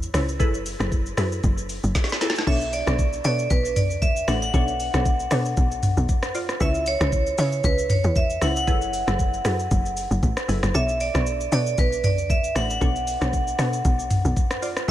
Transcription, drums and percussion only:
0.02 shaker medium
0.14 cross-stick loud
0.14 open hi-hat medium
0.14 shaker medium
0.29 shaker medium
0.40 kick loud
0.40 shaker medium
0.54 shaker medium
0.66 open hi-hat medium
0.66 shaker medium
0.80 cross-stick loud
0.80 shaker medium
0.92 kick loud
0.92 shaker medium
1.06 shaker medium
1.17 cross-stick loud
1.17 open hi-hat medium
1.17 shaker loud
1.32 shaker medium
1.43 kick loud
1.43 shaker medium
1.58 shaker medium
1.69 open hi-hat medium
1.69 shaker loud
1.83 shaker medium
1.95 kick loud
1.95 snare medium
1.95 shaker medium
2.04 snare medium
2.09 snare medium
2.09 shaker medium
2.21 snare medium
2.21 open hi-hat soft
2.21 shaker medium
2.30 snare loud
2.36 snare loud
2.36 shaker medium
2.47 kick loud
2.47 crash medium
2.61 shaker medium
2.73 open hi-hat medium
2.73 shaker medium
2.87 cross-stick loud
2.87 shaker medium
2.99 kick medium
2.99 shaker medium
3.13 shaker medium
3.24 open hi-hat medium
3.24 shaker loud
3.39 shaker medium
3.50 kick loud
3.50 shaker medium
3.65 shaker medium
3.76 mid tom loud
3.76 open hi-hat medium
3.76 shaker loud
3.91 shaker medium
4.02 kick loud
4.02 shaker medium
4.16 shaker medium
4.28 cross-stick loud
4.28 open hi-hat medium
4.28 shaker medium
4.42 shaker medium
4.54 kick loud
4.54 shaker medium
4.68 shaker medium
4.80 open hi-hat medium
4.80 shaker medium
4.94 cross-stick loud
4.94 shaker medium
5.05 kick loud
5.05 shaker medium
5.20 shaker medium
5.31 cross-stick loud
5.31 open hi-hat medium
5.31 shaker loud
5.45 shaker medium
5.57 kick loud
5.57 shaker medium
5.71 shaker medium
5.83 mid tom loud
5.83 open hi-hat medium
5.83 shaker loud
5.97 shaker medium
6.09 kick loud
6.09 shaker medium
6.23 cross-stick loud
6.23 shaker medium
6.35 open hi-hat medium
6.35 shaker medium
6.49 cross-stick medium
6.49 shaker medium
6.60 kick loud
6.60 shaker medium
6.75 shaker medium
6.86 open hi-hat medium
6.86 shaker medium
7.01 cross-stick loud
7.01 shaker medium
7.12 kick medium
7.12 shaker medium
7.26 shaker medium
7.38 open hi-hat medium
7.38 shaker loud
7.52 shaker medium
7.64 kick loud
7.64 shaker medium
7.78 shaker medium
7.90 mid tom loud
7.90 open hi-hat medium
7.90 shaker loud
8.04 shaker soft
8.16 kick loud
8.16 shaker medium
8.30 shaker medium
8.41 cross-stick medium
8.41 open hi-hat soft
8.41 shaker medium
8.56 shaker medium
8.68 kick loud
8.68 shaker medium
8.82 shaker medium
8.93 open hi-hat medium
8.93 shaker medium
9.08 cross-stick loud
9.08 shaker medium
9.19 kick medium
9.19 shaker medium
9.34 shaker medium
9.45 cross-stick loud
9.45 open hi-hat medium
9.45 shaker loud
9.59 shaker medium
9.71 kick loud
9.71 shaker medium
9.86 shaker medium
9.97 open hi-hat medium
9.97 shaker loud
10.11 shaker medium
10.23 kick loud
10.23 shaker medium
10.37 cross-stick loud
10.37 shaker medium
10.49 open hi-hat medium
10.49 shaker medium
10.63 cross-stick loud
10.63 shaker medium
10.75 shaker medium
10.89 shaker medium
11.00 open hi-hat medium
11.00 shaker medium
11.15 cross-stick loud
11.15 shaker medium
11.26 shaker medium
11.41 shaker medium
11.52 open hi-hat medium
11.52 shaker loud
11.67 shaker medium
11.78 kick loud
11.78 shaker medium
11.92 shaker medium
12.04 mid tom loud
12.04 open hi-hat medium
12.04 shaker loud
12.18 shaker soft
12.30 kick loud
12.30 shaker medium
12.44 shaker medium
12.56 cross-stick loud
12.56 open hi-hat medium
12.56 shaker medium
12.70 shaker medium
12.81 kick loud
12.81 shaker medium
12.96 shaker medium
13.07 open hi-hat medium
13.07 shaker medium
13.22 cross-stick loud
13.22 shaker medium
13.33 kick medium
13.33 shaker medium
13.47 shaker medium
13.59 cross-stick loud
13.59 open hi-hat medium
13.59 shaker loud
13.73 shaker medium
13.85 kick loud
13.85 shaker medium
13.99 shaker medium
14.10 mid tom loud
14.10 open hi-hat medium
14.10 shaker medium
14.25 shaker medium
14.37 kick loud
14.37 shaker medium
14.51 cross-stick loud
14.51 shaker medium
14.63 open hi-hat medium
14.63 shaker medium
14.77 cross-stick loud
14.77 shaker medium

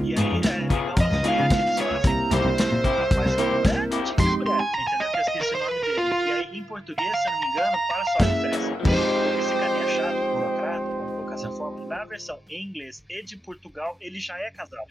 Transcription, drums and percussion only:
0.16 closed hi-hat medium
0.43 snare loud
0.43 closed hi-hat medium
0.70 kick medium
0.70 closed hi-hat medium
0.96 kick loud
0.96 closed hi-hat medium
1.12 snare soft
1.24 closed hi-hat medium
1.50 kick medium
1.50 snare loud
1.50 closed hi-hat loud
1.65 snare soft
1.77 closed hi-hat medium
2.04 kick loud
2.04 closed hi-hat medium
2.31 closed hi-hat medium
2.58 snare loud
2.58 closed hi-hat medium
2.84 kick medium
2.84 closed hi-hat soft
3.11 kick loud
3.11 closed hi-hat medium
3.26 snare soft
3.38 closed hi-hat medium
3.64 kick medium
3.64 snare loud
3.64 closed hi-hat medium
3.91 closed hi-hat medium
4.18 kick loud
4.18 closed hi-hat medium
4.18 crash medium
8.20 kick medium
8.20 snare loud
8.20 closed hi-hat medium
8.53 closed hi-hat medium
8.85 kick loud
8.85 crash loud

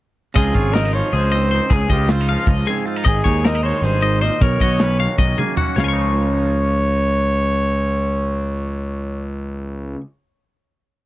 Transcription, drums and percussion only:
0.36 kick loud
0.36 closed hi-hat medium
0.55 kick medium
0.55 closed hi-hat medium
0.75 snare loud
0.75 closed hi-hat medium
0.94 closed hi-hat medium
1.13 closed hi-hat medium
1.33 closed hi-hat medium
1.51 closed hi-hat medium
1.71 kick loud
1.71 closed hi-hat medium
1.90 kick medium
1.90 closed hi-hat medium
2.08 snare loud
2.08 closed hi-hat medium
2.27 closed hi-hat soft
2.46 kick loud
2.46 closed hi-hat medium
2.67 closed hi-hat medium
2.87 closed hi-hat soft
3.06 kick loud
3.06 closed hi-hat medium
3.25 kick medium
3.25 closed hi-hat medium
3.45 snare loud
3.45 closed hi-hat medium
3.63 closed hi-hat soft
3.83 snare soft
3.83 closed hi-hat medium
4.03 closed hi-hat medium
4.23 snare soft
4.23 closed hi-hat medium
4.41 kick loud
4.41 closed hi-hat medium
4.60 kick medium
4.60 snare soft
4.60 closed hi-hat medium
4.79 snare loud
4.79 closed hi-hat medium
5.00 closed hi-hat medium
5.18 kick loud
5.18 snare medium
5.38 mid tom medium
5.57 floor tom medium
5.78 snare medium

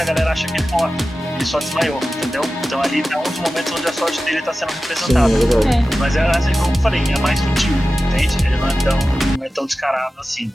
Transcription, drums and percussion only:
0.07 closed hi-hat medium
0.17 kick medium
0.17 snare medium
0.17 closed hi-hat medium
0.48 closed hi-hat medium
0.58 kick loud
0.58 snare medium
0.58 closed hi-hat medium
0.69 closed hi-hat medium
0.79 closed hi-hat medium
0.99 kick medium
0.99 snare medium
0.99 closed hi-hat medium
1.40 kick loud
1.40 snare medium
1.40 closed hi-hat medium
1.61 open hi-hat medium
1.71 closed hi-hat medium
1.82 kick loud
1.82 snare medium
1.82 closed hi-hat medium
2.02 snare medium
2.12 closed hi-hat soft
2.23 kick loud
2.23 snare medium
2.23 closed hi-hat medium
2.33 closed hi-hat medium
2.43 snare medium
2.43 closed hi-hat soft
2.64 kick loud
2.64 snare medium
2.64 closed hi-hat medium
2.84 snare medium
3.05 kick loud
3.05 snare medium
3.05 closed hi-hat medium
3.25 snare medium
3.25 open hi-hat medium
3.36 closed hi-hat medium
3.46 kick loud
3.46 snare medium
3.46 closed hi-hat medium
3.56 snare medium
3.67 snare medium
3.77 snare medium
3.77 closed hi-hat soft
3.87 kick loud
3.87 snare loud
3.87 closed hi-hat medium
3.97 snare medium
3.97 closed hi-hat soft
4.08 snare loud
4.08 closed hi-hat medium
4.18 snare medium
4.69 snare medium
4.83 snare medium
4.97 snare loud
5.10 kick loud
5.10 closed hi-hat medium
5.10 crash loud
5.41 closed hi-hat medium
5.51 closed hi-hat medium
5.62 closed hi-hat medium
5.72 kick medium
5.72 closed hi-hat medium
5.93 snare loud
5.93 clap loud
5.93 closed hi-hat medium
6.34 closed hi-hat medium
6.54 open hi-hat medium
6.65 closed hi-hat medium
6.75 kick loud
6.75 closed hi-hat medium
7.06 closed hi-hat medium
7.16 closed hi-hat medium
7.26 snare soft
7.26 closed hi-hat medium
7.36 closed hi-hat medium
7.57 snare loud
7.57 clap loud
7.57 closed hi-hat medium
7.98 closed hi-hat medium
8.19 kick medium
8.19 open hi-hat medium
8.29 closed hi-hat medium
8.39 kick loud
8.39 closed hi-hat medium
8.70 closed hi-hat medium
8.80 closed hi-hat medium
8.91 closed hi-hat medium
9.01 kick medium
9.01 closed hi-hat medium
9.21 snare loud
9.21 clap medium
9.21 closed hi-hat medium

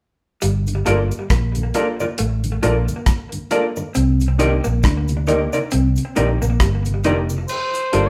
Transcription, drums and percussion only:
0.41 closed hi-hat medium
0.41 cabasa medium
0.67 closed hi-hat soft
0.67 cabasa soft
0.86 closed hi-hat medium
0.86 cabasa soft
1.11 closed hi-hat soft
1.11 cabasa medium
1.30 kick loud
1.30 cross-stick loud
1.30 closed hi-hat medium
1.30 cabasa medium
1.55 closed hi-hat soft
1.55 cabasa soft
1.74 closed hi-hat medium
1.74 cabasa medium
2.00 cabasa medium
2.18 closed hi-hat medium
2.18 cabasa medium
2.44 closed hi-hat soft
2.44 cabasa soft
2.63 closed hi-hat medium
2.63 cabasa soft
2.88 closed hi-hat soft
2.88 cabasa medium
3.06 kick loud
3.06 cross-stick medium
3.06 closed hi-hat medium
3.06 cabasa medium
3.32 closed hi-hat medium
3.32 cabasa soft
3.51 closed hi-hat medium
3.51 cabasa soft
3.76 cabasa medium
3.94 closed hi-hat medium
3.94 cabasa medium
4.20 closed hi-hat medium
4.20 cabasa soft
4.39 closed hi-hat medium
4.39 cabasa soft
4.64 cabasa medium
4.83 kick loud
4.83 cross-stick loud
4.83 closed hi-hat medium
4.83 cabasa medium
5.08 closed hi-hat soft
5.08 cabasa soft
5.27 closed hi-hat medium
5.27 cabasa soft
5.53 closed hi-hat soft
5.53 cabasa medium
5.71 closed hi-hat medium
5.71 cabasa medium
5.96 closed hi-hat medium
5.96 cabasa soft
6.16 closed hi-hat medium
6.16 cabasa soft
6.42 cabasa medium
6.60 kick medium
6.60 cross-stick loud
6.60 closed hi-hat medium
6.60 cabasa medium
6.85 closed hi-hat medium
6.85 cabasa soft
7.04 closed hi-hat medium
7.04 cabasa soft
7.29 cabasa medium
7.48 crash medium
7.48 cabasa medium
7.74 closed hi-hat medium
7.74 cabasa soft
7.93 closed hi-hat medium
7.93 cabasa soft

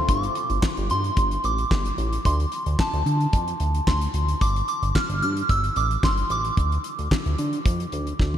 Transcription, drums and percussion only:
0.09 kick loud
0.09 closed hi-hat medium
0.23 closed hi-hat soft
0.35 closed hi-hat medium
0.50 closed hi-hat soft
0.63 kick loud
0.63 snare loud
0.63 clap medium
0.77 closed hi-hat soft
0.90 closed hi-hat medium
1.04 closed hi-hat medium
1.17 kick loud
1.17 closed hi-hat medium
1.31 closed hi-hat medium
1.44 closed hi-hat medium
1.58 closed hi-hat soft
1.71 kick loud
1.71 snare medium
1.71 clap medium
1.86 closed hi-hat medium
1.98 closed hi-hat medium
2.13 closed hi-hat medium
2.25 kick loud
2.25 closed hi-hat medium
2.40 closed hi-hat soft
2.52 closed hi-hat medium
2.66 closed hi-hat soft
2.79 kick loud
2.79 snare loud
2.79 clap medium
2.93 closed hi-hat soft
3.06 closed hi-hat medium
3.21 closed hi-hat soft
3.33 kick loud
3.33 closed hi-hat medium
3.48 closed hi-hat medium
3.60 closed hi-hat medium
3.75 closed hi-hat soft
3.87 kick loud
3.87 snare medium
3.87 clap medium
4.01 closed hi-hat medium
4.14 closed hi-hat medium
4.28 closed hi-hat medium
4.41 kick loud
4.41 closed hi-hat medium
4.56 closed hi-hat soft
4.68 closed hi-hat medium
4.83 closed hi-hat medium
4.95 kick loud
4.95 snare loud
4.95 clap medium
5.10 closed hi-hat soft
5.22 closed hi-hat medium
5.37 closed hi-hat medium
5.49 kick loud
5.49 closed hi-hat medium
5.64 closed hi-hat medium
5.76 closed hi-hat medium
5.91 closed hi-hat soft
6.03 kick loud
6.03 snare medium
6.03 clap medium
6.18 closed hi-hat medium
6.30 closed hi-hat medium
6.45 closed hi-hat soft
6.57 kick loud
6.57 closed hi-hat medium
6.72 closed hi-hat soft
6.84 closed hi-hat medium
6.99 closed hi-hat soft
7.11 kick loud
7.11 snare loud
7.11 clap medium
7.26 closed hi-hat soft
7.38 closed hi-hat medium
7.53 closed hi-hat soft
7.66 kick loud
7.66 closed hi-hat medium
7.80 closed hi-hat soft
7.92 closed hi-hat medium
8.07 closed hi-hat medium
8.19 kick loud
8.19 snare soft
8.34 high tom medium

